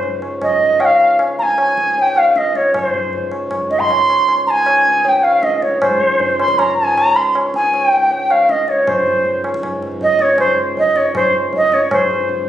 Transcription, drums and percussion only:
0.03 tabla tin, tabla ge
0.22 tabla na
0.42 tabla na, tabla ge
0.61 tabla ge
0.80 tabla na
1.00 tabla na
1.19 tabla na
1.39 tabla te
1.58 tabla na
1.78 tabla ke
1.88 tabla te
1.98 tabla tin
2.16 tabla na
2.36 tabla te
2.55 tabla te
2.74 tabla na, tabla ge
2.94 tabla ge
3.13 tabla tin, tabla ge
3.32 tabla na
3.51 tabla na, tabla ge
3.71 tabla te
3.81 tabla ge
3.90 tabla na
4.10 tabla na
4.28 tabla na
4.47 tabla te
4.66 tabla na
4.85 tabla te
5.05 tabla tin
5.24 tabla na
5.43 tabla te
5.62 tabla te
5.82 tabla na, tabla ge
6.01 tabla ge
6.20 tabla tin, tabla ge
6.39 tabla na
6.48 tabla ke
6.59 tabla na, tabla ge
6.78 tabla ge
6.98 tabla na
7.16 tabla na
7.35 tabla na
7.54 tabla te
7.74 tabla na
7.93 tabla te
8.11 tabla tin
8.30 tabla na
8.49 tabla te
8.68 tabla te
8.87 tabla na, tabla ge
9.07 tabla ge
9.25 tabla tin, tabla ge
9.44 tabla na
9.54 tabla ke
9.63 tabla na, tabla ge
9.82 tabla te
9.92 tabla ge
10.01 tabla tin, tabla ge
10.19 tabla te
10.38 tabla na, tabla ge
10.77 tabla tin, tabla ge
10.96 tabla te
11.15 tabla na, tabla ge
11.53 tabla tin, tabla ge
11.72 tabla te
11.91 tabla na, tabla ge
12.11 tabla ge
12.29 tabla tin, tabla ge

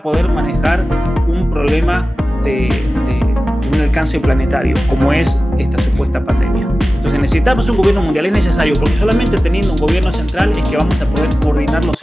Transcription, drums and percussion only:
0.14 kick
0.54 high conga
0.65 kick, snare
0.80 low conga
1.05 high conga, low conga
1.16 kick
1.68 kick, snare
1.82 low conga
2.19 kick
2.59 high conga
2.70 kick, snare
2.85 low conga
3.11 kick, high conga, low conga
3.22 kick
3.62 snare
3.73 kick, snare
4.24 kick
4.65 high conga
4.75 kick, snare
4.90 low conga
5.16 high conga, low conga
5.27 kick
5.78 kick, snare
5.93 low conga
6.29 kick
6.70 high conga
6.81 kick, snare
6.95 low conga
7.21 kick, high conga, low conga
7.32 kick
7.73 snare
7.83 kick, snare
8.34 kick, closed hi-hat
8.49 closed hi-hat
8.60 open hi-hat
8.75 closed hi-hat, high conga
8.86 kick, snare, closed hi-hat
9.00 low conga
9.11 open hi-hat
9.26 closed hi-hat, high conga, low conga
9.37 kick, closed hi-hat
9.63 open hi-hat
9.77 closed hi-hat
9.88 kick, snare, closed hi-hat
10.03 closed hi-hat, low conga
10.14 open hi-hat
10.28 closed hi-hat
10.39 kick, closed hi-hat
10.54 closed hi-hat
10.65 open hi-hat
10.80 closed hi-hat, high conga
10.91 kick, snare, closed hi-hat
11.06 low conga
11.16 open hi-hat
11.31 kick, closed hi-hat, high conga, low conga
11.42 kick, closed hi-hat
11.68 open hi-hat
11.82 snare, closed hi-hat

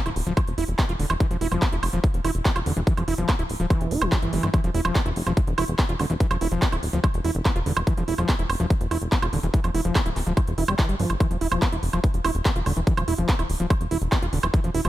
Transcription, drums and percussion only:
0.06 closed hi-hat, high woodblock
0.16 open hi-hat
0.27 closed hi-hat
0.37 kick, closed hi-hat, high woodblock
0.47 closed hi-hat
0.58 open hi-hat
0.68 closed hi-hat
0.79 kick, clap, closed hi-hat, high woodblock
0.89 closed hi-hat
1.00 open hi-hat
1.10 closed hi-hat, high woodblock
1.20 kick, closed hi-hat
1.31 closed hi-hat
1.41 open hi-hat
1.52 closed hi-hat, high woodblock
1.62 kick, clap, closed hi-hat
1.72 closed hi-hat
1.83 open hi-hat, high woodblock
1.93 closed hi-hat
2.04 kick, closed hi-hat
2.14 closed hi-hat
2.25 open hi-hat, high woodblock
2.35 closed hi-hat
2.45 kick, clap, closed hi-hat
2.56 closed hi-hat, high woodblock
2.66 open hi-hat
2.77 closed hi-hat
2.87 kick, closed hi-hat
2.97 closed hi-hat, high woodblock
3.08 open hi-hat
3.18 closed hi-hat
3.29 kick, clap, closed hi-hat, high woodblock
3.39 closed hi-hat
3.49 open hi-hat
3.60 closed hi-hat
3.70 kick, closed hi-hat, high woodblock
3.81 closed hi-hat
3.91 open hi-hat
4.02 closed hi-hat, high woodblock
4.12 kick, clap, closed hi-hat
4.22 closed hi-hat
4.33 open hi-hat
4.43 closed hi-hat, high woodblock
4.54 kick, closed hi-hat, high woodblock
4.64 closed hi-hat
4.75 open hi-hat
4.85 closed hi-hat, high woodblock
4.95 kick, clap, closed hi-hat
5.06 closed hi-hat
5.16 open hi-hat
5.27 closed hi-hat, high woodblock
5.37 kick, closed hi-hat
5.47 closed hi-hat
5.58 open hi-hat, high woodblock
5.68 closed hi-hat
5.79 kick, clap, closed hi-hat
5.89 closed hi-hat
6.00 open hi-hat, high woodblock
6.10 closed hi-hat
6.20 kick, closed hi-hat
6.31 closed hi-hat, high woodblock
6.41 open hi-hat
6.52 closed hi-hat
6.62 kick, clap, closed hi-hat
6.72 closed hi-hat, high woodblock
6.83 open hi-hat
6.93 closed hi-hat
7.04 kick, closed hi-hat, high woodblock
7.14 closed hi-hat
7.25 open hi-hat
7.35 closed hi-hat
7.45 kick, clap, closed hi-hat, high woodblock
7.56 closed hi-hat
7.66 open hi-hat
7.77 closed hi-hat, high woodblock
7.87 kick, closed hi-hat
7.97 closed hi-hat
8.08 open hi-hat
8.18 closed hi-hat, high woodblock
8.29 kick, clap, closed hi-hat
8.39 closed hi-hat
8.50 open hi-hat, high woodblock
8.60 closed hi-hat
8.70 kick, closed hi-hat
8.81 closed hi-hat
8.91 open hi-hat, high woodblock
9.02 closed hi-hat
9.12 kick, clap, closed hi-hat
9.22 closed hi-hat, high woodblock
9.33 open hi-hat
9.43 closed hi-hat
9.54 kick, closed hi-hat
9.64 closed hi-hat, high woodblock
9.75 open hi-hat
9.85 closed hi-hat
9.95 kick, clap, closed hi-hat, high woodblock
10.06 closed hi-hat
10.16 clap, open hi-hat
10.27 closed hi-hat
10.37 kick, closed hi-hat, high woodblock
10.47 closed hi-hat
10.58 open hi-hat
10.68 closed hi-hat, high woodblock
10.79 kick, clap, closed hi-hat
10.89 closed hi-hat
11.00 open hi-hat
11.10 closed hi-hat, high woodblock
11.20 kick, closed hi-hat, high woodblock
11.31 closed hi-hat
11.41 open hi-hat
11.52 closed hi-hat, high woodblock
11.62 kick, clap, closed hi-hat
11.72 closed hi-hat
11.83 open hi-hat
11.93 closed hi-hat, high woodblock
12.04 kick, closed hi-hat
12.14 closed hi-hat
12.25 open hi-hat, high woodblock
12.35 closed hi-hat
12.45 kick, clap, closed hi-hat
12.56 closed hi-hat
12.66 open hi-hat, high woodblock
12.77 closed hi-hat
12.87 kick, closed hi-hat
12.97 closed hi-hat, high woodblock
13.08 open hi-hat
13.18 closed hi-hat
13.29 kick, clap, closed hi-hat
13.39 closed hi-hat, high woodblock
13.50 open hi-hat
13.60 closed hi-hat
13.70 kick, closed hi-hat, high woodblock
13.81 closed hi-hat
13.91 open hi-hat
14.02 closed hi-hat
14.12 kick, clap, closed hi-hat, high woodblock
14.22 closed hi-hat
14.33 open hi-hat
14.43 closed hi-hat, high woodblock
14.54 kick, closed hi-hat
14.64 closed hi-hat
14.74 open hi-hat
14.85 closed hi-hat, high woodblock

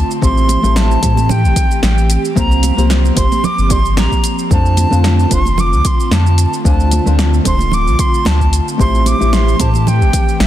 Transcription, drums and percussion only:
0.11 shaker
0.22 kick, shaker
0.38 shaker
0.49 closed hi-hat, high conga, shaker
0.64 shaker
0.76 snare, shaker
0.91 shaker
1.03 kick, closed hi-hat, shaker
1.17 high conga, shaker
1.29 low conga, shaker
1.45 shaker
1.56 kick, closed hi-hat, shaker
1.71 shaker
1.83 snare, high conga, shaker
1.98 shaker
2.10 closed hi-hat, shaker
2.25 shaker
2.36 kick, shaker
2.52 shaker
2.63 closed hi-hat, high conga, shaker
2.78 shaker
2.90 snare, shaker
3.05 shaker
3.17 kick, closed hi-hat, shaker
3.32 high conga, shaker
3.44 low conga, shaker
3.58 shaker
3.70 kick, closed hi-hat, shaker
3.85 shaker
3.97 snare, high conga, shaker
4.12 kick, shaker
4.24 closed hi-hat, shaker
4.39 shaker
4.51 kick, shaker
4.66 shaker
4.77 closed hi-hat, high conga, shaker
4.93 shaker
5.04 snare, shaker
5.19 shaker
5.31 kick, closed hi-hat, shaker
5.45 high conga, shaker
5.58 low conga, shaker
5.73 shaker
5.85 kick, closed hi-hat, shaker
6.00 shaker
6.11 snare, high conga, shaker
6.27 shaker
6.38 closed hi-hat, shaker
6.54 shaker
6.65 kick, shaker
6.80 shaker
6.91 closed hi-hat, high conga, shaker
7.07 shaker
7.19 snare, shaker
7.34 shaker
7.45 kick, closed hi-hat, shaker
7.59 high conga, shaker
7.71 low conga, shaker
7.87 shaker
7.99 kick, closed hi-hat, shaker
8.14 shaker
8.25 snare, high conga, shaker
8.40 kick, shaker
8.53 closed hi-hat, shaker
8.68 shaker
8.79 kick, shaker
8.95 shaker
9.06 closed hi-hat, high conga, shaker
9.22 shaker
9.33 snare, shaker
9.48 shaker
9.60 kick, closed hi-hat, shaker
9.74 high conga, shaker
9.87 low conga, shaker
10.02 shaker
10.13 kick, closed hi-hat, shaker
10.29 shaker
10.40 snare, high conga, shaker

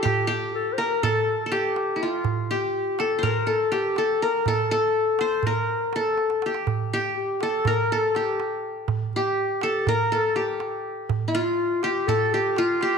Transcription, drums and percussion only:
0.05 darbuka dum
0.79 darbuka tek
0.91 darbuka ka
1.03 darbuka dum
1.52 darbuka tek
1.76 darbuka tek
2.24 darbuka dum
2.99 darbuka tek
3.12 darbuka ka
3.23 darbuka dum
3.72 darbuka tek
3.96 darbuka tek
4.46 darbuka dum
4.71 darbuka ka
4.95 darbuka ka
5.19 darbuka tek
5.31 darbuka ka
5.43 darbuka dum
5.68 darbuka ka
5.81 darbuka ka
5.93 darbuka tek
6.18 darbuka tek
6.30 darbuka ka
6.42 darbuka tek
6.54 darbuka ka
6.67 darbuka dum
6.91 darbuka ka
7.41 darbuka tek
7.53 darbuka ka
7.65 darbuka dum
8.15 darbuka tek
8.40 darbuka tek
8.88 darbuka dum
9.13 darbuka ka
9.61 darbuka tek
9.74 darbuka ka
9.87 darbuka dum
10.36 darbuka tek
10.60 darbuka tek
11.09 darbuka dum
11.35 darbuka ka
11.83 darbuka tek
11.96 darbuka ka
12.08 darbuka dum
12.56 darbuka tek
12.81 darbuka tek

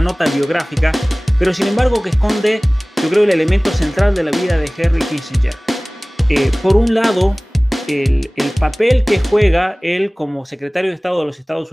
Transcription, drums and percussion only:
0.09 closed hi-hat, ride
0.25 snare, closed hi-hat, ride
0.43 closed hi-hat, ride
0.60 closed hi-hat, ride
0.77 kick, snare, closed hi-hat, ride
0.93 snare, closed hi-hat, ride
1.02 kick, snare
1.11 snare, open hi-hat, ride
1.28 kick, closed hi-hat, ride
1.45 closed hi-hat, ride
1.61 snare, closed hi-hat, ride
1.79 kick, snare, closed hi-hat, ride
1.95 closed hi-hat, ride
2.03 ride
2.13 kick, closed hi-hat, ride
2.21 snare
2.30 snare, closed hi-hat, ride
2.46 open hi-hat, ride
2.63 kick, closed hi-hat, ride
2.80 closed hi-hat, ride
2.97 snare, closed hi-hat, ride
3.14 closed hi-hat, ride
3.31 closed hi-hat, ride
3.48 kick, snare, closed hi-hat, ride
3.65 snare, closed hi-hat, ride
3.74 kick, snare
3.82 snare, open hi-hat, ride
3.91 ride
3.99 kick, closed hi-hat, ride
4.16 closed hi-hat, ride
4.33 snare, closed hi-hat, ride
4.50 kick, snare, closed hi-hat, ride
4.67 closed hi-hat, ride
4.75 ride
4.84 kick, closed hi-hat, ride
4.92 snare
5.00 snare, closed hi-hat, ride
5.18 open hi-hat, ride
5.34 kick, closed hi-hat, ride
5.52 closed hi-hat, ride
5.68 snare, closed hi-hat, ride
5.85 closed hi-hat, ride
6.02 closed hi-hat, ride
6.19 kick, snare, closed hi-hat, ride
6.36 snare, closed hi-hat, ride
6.45 kick, snare
6.53 snare, open hi-hat, ride
6.70 kick, closed hi-hat
6.87 closed hi-hat
7.04 snare, closed hi-hat
7.21 kick, closed hi-hat
7.38 closed hi-hat
7.55 kick, closed hi-hat
7.72 snare, closed hi-hat
7.89 open hi-hat
8.06 kick, closed hi-hat
8.23 closed hi-hat
8.40 snare, closed hi-hat
8.57 kick, closed hi-hat
8.74 closed hi-hat
8.91 kick, closed hi-hat
9.07 snare, closed hi-hat
9.16 kick
9.24 snare, open hi-hat
9.41 kick

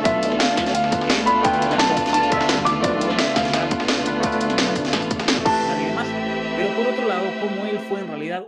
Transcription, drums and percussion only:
0.05 kick, closed hi-hat
0.23 closed hi-hat
0.32 snare
0.40 snare, closed hi-hat
0.57 kick, snare, closed hi-hat
0.66 snare, closed hi-hat
0.75 closed hi-hat
0.84 snare
0.92 kick, closed hi-hat
1.01 snare
1.10 snare, closed hi-hat
1.19 closed hi-hat
1.27 closed hi-hat
1.44 kick, closed hi-hat
1.53 closed hi-hat
1.62 closed hi-hat
1.71 snare, closed hi-hat
1.79 snare, closed hi-hat
1.97 kick, closed hi-hat, open hi-hat
2.06 snare, closed hi-hat
2.14 closed hi-hat
2.23 closed hi-hat
2.32 kick, closed hi-hat
2.41 snare
2.49 snare, closed hi-hat
2.58 kick
2.66 snare, closed hi-hat
2.84 kick, closed hi-hat
3.01 closed hi-hat
3.10 snare
3.19 snare, closed hi-hat
3.36 kick, snare, closed hi-hat
3.45 snare, closed hi-hat
3.53 snare, closed hi-hat
3.62 snare
3.71 kick, closed hi-hat
3.80 snare
3.88 snare, closed hi-hat
3.97 closed hi-hat
4.06 closed hi-hat
4.23 kick, closed hi-hat
4.32 closed hi-hat
4.41 closed hi-hat
4.50 snare, closed hi-hat
4.58 snare, closed hi-hat
4.75 kick, closed hi-hat, open hi-hat
4.85 snare, closed hi-hat
4.93 snare, closed hi-hat
5.02 closed hi-hat
5.11 kick, closed hi-hat
5.20 snare, closed hi-hat
5.28 snare, closed hi-hat
5.37 kick
5.46 kick, crash

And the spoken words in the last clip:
los Estados Unidos en la configuración de un nuevo orden mundial, especialmente por tema del control poblacional y demás. Pero por otro lado, cómo él fue en realidad